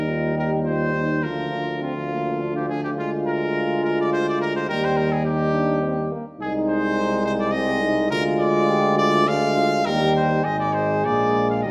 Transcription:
Already playing: tuba D#2, euphonium G3, flugelhorn D#4, trumpet A#4
0.09 french horn F4
0.36 french horn G4, trumpet A#4
0.64 french horn F4, trumpet C5
0.93 french horn D#4
1.23 tuba D2, euphonium F3, french horn F4, flugelhorn F4, trumpet A#4
1.52 french horn D4
1.82 euphonium F3, french horn C4, trumpet F4, flugelhorn F4
2.11 french horn A#3
2.40 french horn D4
2.56 trumpet G4
2.69 trumpet G#4
2.84 trumpet G4
2.97 euphonium G#3, french horn F4, trumpet F4, flugelhorn F4
3.27 trumpet A#4
3.84 trumpet A#4
4.01 trumpet D5
4.13 trumpet C5
4.28 trumpet D5
4.41 trumpet A#4
4.56 trumpet C5
4.69 tuba D#2, euphonium G3, flugelhorn D#4, french horn G4, trumpet A#4
4.85 trumpet C5
4.97 trumpet A#4
5.12 trumpet G#4
5.25 euphonium G3, french horn D#4, flugelhorn D#4, trumpet G4
5.54 french horn D4
5.83 french horn C4
6.11 french horn A#3
6.40 tuba C2, euphonium G#3, french horn D#4, flugelhorn D#4, trumpet G#4
6.69 trumpet C5
7.26 trumpet C5
7.40 trumpet D5
7.52 euphonium G#3, french horn C4, flugelhorn D#4, trumpet D#5
7.82 french horn D#4
8.10 tuba D2, euphonium G#3, flugelhorn F4, french horn F4, trumpet A#4
8.39 trumpet D5
8.70 french horn G4
8.98 french horn F4, trumpet D5
9.27 euphonium G#3, french horn D4, flugelhorn F4, trumpet F5
9.57 french horn F4
9.86 tuba D#2, euphonium G3, flugelhorn D#4, french horn G4, trumpet A#4
10.16 trumpet C5
10.43 tuba G#1, euphonium G#3, flugelhorn D#4, french horn G#4, trumpet D#5
10.60 trumpet D5
10.73 trumpet C5
11.04 tuba A#1, euphonium G#3, flugelhorn A#3, trumpet D5
11.49 trumpet F5
11.63 tuba D#2, euphonium G3, flugelhorn A#3, french horn G4, trumpet D#5

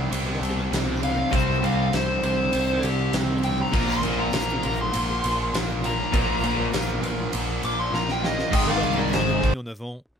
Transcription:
Already playing: tonewheel organ C4 G4 D5
0.10 picked electric bass C2, overdriven electric guitar C3 G3 C4, ride
0.41 picked electric bass C2, ride
0.71 picked electric bass C2, overdriven electric guitar C3 G3 C4, snare, ride
1.00 overdriven electric guitar C3 G3 C4, lead electric guitar F5, ride
1.30 picked electric bass C2, overdriven electric guitar C3 G3 C4, tonewheel organ C5, kick, ride
1.35 lead electric guitar C5
1.62 picked electric bass C2, overdriven electric guitar C3 G3 C4, lead electric guitar F5, ride
1.92 picked electric bass C2, overdriven electric guitar C3 G3 C4, lead electric guitar C5, snare, ride
2.23 picked electric bass C2, overdriven electric guitar C3 G3 C4, lead electric guitar C5, ride
2.52 picked electric bass C2, overdriven electric guitar C3 G3 C4, ride
2.83 picked electric bass C2, lead electric guitar G4, ride
3.13 picked electric bass C2, overdriven electric guitar C3 G3 C4, snare, ride
3.43 overdriven electric guitar C3 G3 C4, lead electric guitar G5, ride
3.61 lead electric guitar A#5
3.73 picked electric bass A#1, overdriven electric guitar A#2 F3 A#3, tonewheel organ A#3 F4, kick, crash
3.90 lead electric guitar C6
4.02 picked electric bass A#1, overdriven electric guitar A#2 F3 A#3, ride
4.20 lead electric guitar A#5
4.33 picked electric bass A#1, overdriven electric guitar A#2 F3 A#3, snare, ride
4.63 picked electric bass A#1, overdriven electric guitar A#2 F3 A#3, ride
4.81 lead electric guitar C6
4.92 picked electric bass A#1, overdriven electric guitar A#2 F3 A#3, ride
5.24 picked electric bass A#1, ride
5.53 picked electric bass A#1, overdriven electric guitar A#2 F3 A#3, snare, ride
5.82 overdriven electric guitar A#2 F3 A#3, lead electric guitar A#5, ride
6.12 picked electric bass A#1, overdriven electric guitar A#2 F3 A#3, kick, ride
6.42 picked electric bass A#1, overdriven electric guitar A#2 F3 A#3, ride
6.72 picked electric bass A#1, overdriven electric guitar A#2 F3 A#3, snare, ride
7.01 picked electric bass A#1, overdriven electric guitar A#2 F3 A#3, ride
7.32 picked electric bass A#1, overdriven electric guitar A#2 F3 A#3, ride
7.63 picked electric bass A#1, lead electric guitar D6, ride
7.79 lead electric guitar C6
7.92 picked electric bass A#1, overdriven electric guitar A#2 F3 A#3, lead electric guitar A#5, snare
8.09 lead electric guitar G5, snare
8.22 overdriven electric guitar A#2 F3 A#3, lead electric guitar D#5, snare
8.39 snare
8.51 picked electric bass G#1, overdriven electric guitar G#2 D#3, tonewheel organ G#3 D#4 A#4, lead electric guitar D#5, kick, crash
8.55 overdriven electric guitar G#3, lead electric guitar G5
8.67 lead electric guitar D5 F5
8.83 picked electric bass C2, crash
8.98 lead electric guitar A#4 D5
9.13 picked electric bass G#1, lead electric guitar G#4 C5, snare, crash
9.41 overdriven electric guitar G#2 D#3 G#3, kick, crash

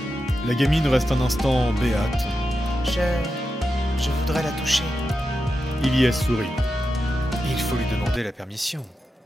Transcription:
Already playing: analog synth bass C#2, analog synth pad D#3 G#3 C#4 D#4 F4, clean electric guitar C#4, felt piano G#5
0.28 clean electric guitar F4, kick, ride
0.65 analog synth bass A#1, overdriven electric guitar A#2 F3 G#3 C#4 F4 C5, analog synth pad C#3 A#3, felt piano F5, kick, ride
1.02 overdriven electric guitar G#3 C#4 F4 C5, ride
1.39 analog synth bass A#1, overdriven electric guitar G#3 C#4 F4 C5, clean electric guitar D#4, felt piano G5, snare, ride, tambourine
1.76 overdriven electric guitar G#3 C#4 F4 C5, ride
2.13 analog synth bass A#1, overdriven electric guitar A#2 F3 G#3 C#4 F4 C5, felt piano F5, kick, ride
2.51 overdriven electric guitar G#3 C#4 F4 C5, ride
2.87 overdriven electric guitar G#3 C#4 F4, felt piano C#5, snare, ride, tambourine
3.25 overdriven electric guitar G#3 C#4 F4, ride
3.61 analog synth bass C2, overdriven electric guitar C3 G3 A#3 D#4, analog synth pad D#3 G3 A#3 G4, clean electric guitar F4, felt piano F5, ride
3.98 overdriven electric guitar G3 A#3 D#4, ride
4.35 analog synth bass C2, overdriven electric guitar C3 G3 A#3, felt piano G5, snare, ride, tambourine
4.39 overdriven electric guitar D#4
4.72 overdriven electric guitar G3 A#3 D#4, clean electric guitar C#4, ride
5.09 analog synth bass C2, overdriven electric guitar C3 G3 A#3 D#4, felt piano F5, kick, ride
5.46 overdriven electric guitar G3 A#3 D#4, kick, ride
5.82 overdriven electric guitar C3 G3 A#3 D#4, clean electric guitar C4, felt piano D#5, snare, ride, tambourine
6.20 overdriven electric guitar G3 A#3 D#4, kick, ride
6.57 analog synth bass B1, overdriven electric guitar B2 F#3 A#3 D#4, analog synth pad B2 D#3 F#3 D#4, clean electric guitar F#4, felt piano D#5, kick, ride
6.94 overdriven electric guitar F#3 A#3 D#4, ride
7.31 analog synth bass B1, overdriven electric guitar B2 F#3 A#3 D#4, clean electric guitar F4, felt piano F5, snare, ride, tambourine
7.68 overdriven electric guitar F#3 A#3 D#4, ride
8.05 analog synth bass B1, overdriven electric guitar B2 F#3 A#3 D#4, clean electric guitar F#4, felt piano D#5, kick, ride

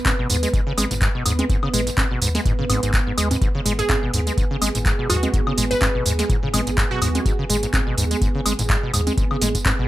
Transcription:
Already playing: analog synth pad B3 B4
0.06 acid bass G#2, kick, clap, closed hi-hat, tambourine, high conga
0.19 sub bass G#1, acid bass B2
0.30 sub bass D#2, acid bass G#2, open hi-hat, tambourine
0.43 acid bass G#3, closed hi-hat, tambourine
0.54 acid bass G#2, kick, closed hi-hat, tambourine
0.67 acid bass C#3
0.77 sub bass G#1, acid bass G#3, open hi-hat, tambourine, high conga, high woodblock
0.91 sub bass G#1, acid bass G#2, closed hi-hat, mid tom, tambourine
1.02 acid bass G#2, kick, clap, closed hi-hat, tambourine
1.15 acid bass B2
1.26 sub bass D#2, acid bass G#2, open hi-hat, tambourine, high woodblock
1.39 acid bass G#3, closed hi-hat, tambourine, high conga
1.50 acid bass G#2, kick, closed hi-hat, tambourine
1.63 acid bass C#3, high woodblock
1.73 sub bass G#1, acid bass G#3, mid tom, open hi-hat, tambourine
1.87 acid bass G#2, closed hi-hat, tambourine
1.98 acid bass G#2, kick, clap, closed hi-hat, tambourine, high conga
2.11 sub bass G#1, acid bass B2
2.22 sub bass D#2, acid bass G#2, open hi-hat, tambourine
2.35 acid bass G#3, snare, closed hi-hat, tambourine
2.46 acid bass G#2, kick, closed hi-hat, mid tom, tambourine
2.59 acid bass C#3, mid tom
2.69 sub bass G#1, acid bass G#2, mid tom, open hi-hat, tambourine, high conga, high woodblock
2.83 sub bass G#1, acid bass G#2, closed hi-hat, tambourine
2.94 acid bass G#2, kick, clap, closed hi-hat, tambourine
3.07 acid bass G#2
3.18 sub bass D#2, acid bass G#3, open hi-hat, tambourine, high woodblock
3.31 acid bass G#2, closed hi-hat, tambourine, high conga
3.41 acid bass G#2, analog synth pad G#4, kick, closed hi-hat, tambourine
3.55 acid bass C#3
3.66 sub bass G#1, acid bass G#3, mid tom, open hi-hat, tambourine
3.79 acid bass G#2, synth pluck G#4, closed hi-hat, tambourine
3.90 acid bass G#2, synth pluck G#4, kick, clap, closed hi-hat, tambourine, high conga
4.03 sub bass G#1, acid bass B2
4.14 sub bass D#2, acid bass G#2, open hi-hat, tambourine
4.27 acid bass G#3, closed hi-hat, tambourine
4.38 acid bass G#2, kick, closed hi-hat, tambourine
4.51 acid bass C#3
4.62 sub bass G#1, acid bass G#3, open hi-hat, tambourine, high conga, high woodblock
4.75 sub bass G#1, acid bass G#2, closed hi-hat, mid tom, tambourine
4.86 acid bass G#2, kick, clap, closed hi-hat, tambourine
4.99 acid bass B2
5.10 sub bass D#2, acid bass G#2, synth pluck F#4, open hi-hat, tambourine, high woodblock
5.23 acid bass G#3, closed hi-hat, tambourine, high conga
5.34 acid bass G#2, kick, closed hi-hat, tambourine
5.47 acid bass C#3, high woodblock
5.58 sub bass G#1, acid bass G#3, mid tom, open hi-hat, tambourine
5.71 acid bass G#2, synth pluck B4, closed hi-hat, tambourine
5.82 acid bass G#2, kick, clap, closed hi-hat, tambourine, high conga
5.95 sub bass G#1, acid bass B2
6.06 sub bass D#2, acid bass G#2, open hi-hat, tambourine
6.19 acid bass G#3, snare, closed hi-hat, tambourine
6.30 acid bass G#2, kick, closed hi-hat, mid tom, tambourine
6.43 acid bass C#3, mid tom
6.54 sub bass G#1, acid bass G#3, mid tom, open hi-hat, tambourine, high conga, high woodblock
6.67 sub bass G#1, acid bass G#2, closed hi-hat, tambourine
6.78 acid bass G#2, kick, clap, closed hi-hat, tambourine
6.91 acid bass B2, synth pluck F#4
7.02 sub bass D#2, acid bass G#2, open hi-hat, tambourine, high woodblock
7.15 acid bass G#3, closed hi-hat, tambourine, high conga
7.25 acid bass G#2, kick, closed hi-hat, tambourine
7.39 acid bass C#3
7.50 sub bass G#1, acid bass G#3, mid tom, open hi-hat, tambourine
7.63 acid bass G#2, closed hi-hat, tambourine
7.74 acid bass G#2, kick, clap, closed hi-hat, tambourine, high conga
7.87 sub bass G#1, acid bass B2
7.97 sub bass D#2, acid bass G#2, open hi-hat, tambourine
8.11 acid bass G#3, closed hi-hat, tambourine
8.22 acid bass G#2, kick, closed hi-hat, tambourine
8.35 acid bass C#3
8.46 sub bass G#1, acid bass G#3, open hi-hat, tambourine, high conga, high woodblock
8.59 sub bass G#1, acid bass G#2, closed hi-hat, mid tom, tambourine
8.70 acid bass G#2, kick, clap, closed hi-hat, tambourine
8.83 acid bass B2
8.94 sub bass D#2, acid bass G#2, open hi-hat, tambourine, high woodblock
9.07 acid bass G#3, closed hi-hat, tambourine, high conga
9.18 acid bass G#2, kick, closed hi-hat, tambourine
9.31 acid bass C#3, high woodblock
9.42 sub bass G#1, acid bass G#3, snare, mid tom, open hi-hat, tambourine
9.55 acid bass G#2, kick, closed hi-hat, tambourine
9.65 acid bass G#2, kick, clap, closed hi-hat, tambourine, high conga
9.79 sub bass G#1, acid bass B2

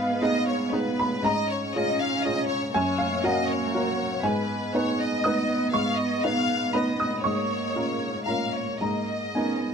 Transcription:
Already playing: upright piano G#2 F5, cello B3, violin section B4
0.21 upright piano B3 D#4 G#4 D#5, violin section D#5
0.48 violin section C#5
0.72 upright piano B3 D#4 G#4, violin section B4
0.99 upright piano B5
1.23 upright piano G#2 A#5, cello C#4, violin section D#5
1.49 violin section C#5
1.74 upright piano C#4 F4 G#4, violin section D#5
2.00 violin section F5
2.24 upright piano C#4 F4 G#4, violin section D#5
2.47 violin section C#5
2.72 upright piano F#2 G#5, cello A#3, violin section C#5
2.98 upright piano F5
3.23 upright piano C#4 F#4 A#4 F#5, violin section D#5
3.49 violin section C#5
3.74 upright piano C#4 F#4 A#4
4.23 upright piano G#2 G#5, cello B3, violin section B4
4.74 upright piano B3 D#4 B4, violin section C#5
4.99 violin section D#5
5.24 upright piano B3 D#4 B4 D#6
5.71 upright piano G#2 C#6, violin section F5
5.96 violin section D#5
6.23 upright piano B3 D#4 B4, violin section F5
6.73 upright piano B3 D#4 B4 B5, violin section D#5
7.00 upright piano D#6
7.23 upright piano G#2 C#6, cello A#3, violin section C#5
7.76 upright piano C#4 F4 A#4
8.26 cello A#3, upright piano C#4 F4 A#4 A#5, violin section F5
8.53 violin section C#5
8.80 upright piano G#2 A#5, cello A#3, violin section D#5
9.35 upright piano B3 D#4 A#4 G#5, cello C#4
9.61 cello B3

